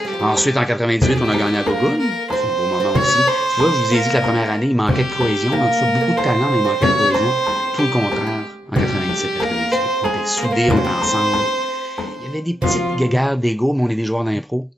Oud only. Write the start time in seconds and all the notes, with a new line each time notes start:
0.05 G3
0.13 F3
0.20 G3
1.03 G3
1.16 G3
1.25 G3
1.32 G3
1.39 G3
1.47 G3
1.55 G3
1.67 A#3
2.33 C4
2.80 C4
2.95 C#4
3.01 C4
3.08 C#4
3.27 C4
3.91 A#3
4.87 G3
5.52 A#3
6.01 A#3
6.17 C4
6.65 C4
6.82 C#4
7.14 C4
7.78 G3
8.27 G#3
8.76 G3
9.40 A#3
9.73 C4
10.05 G#3
10.38 G#3 A#3
10.43 A#3
10.51 A#3
10.70 C4
10.77 C#4
10.85 C4
12.62 F3